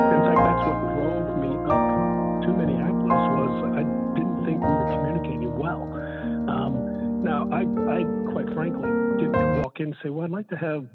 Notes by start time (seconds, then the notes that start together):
Already playing: D#2 F3 A#3 C4 C#4 G#4 A#4 C#5 D#5 F5 G5 G#5 A#5
0.17 F3
0.36 A#1 C5 F5 G#5 C6
0.62 D#4
0.83 F4
1.04 D#4
1.29 F4
1.50 D#4
1.70 A#3 D5 G5 A#5 D6
1.96 F3
2.18 D#4
2.42 A#3
2.65 F3
2.88 A#3
3.10 D#4 C5 F5 G#5 C6
3.37 F3
3.61 A#3
3.87 C4
4.12 A#3
4.39 F3
4.62 D#2 A#4 D#5 G5 A#5
4.89 D4
5.16 D#4
5.42 D4
5.67 D#4
5.94 D4
6.22 A#3
6.48 G3
6.74 D4
7.01 A#3
7.28 G3
7.55 A#3
7.77 D4 A4
8.06 G3
8.31 A#3
8.58 C4
8.83 A#3 A#4
9.11 G3
9.34 D#2 C5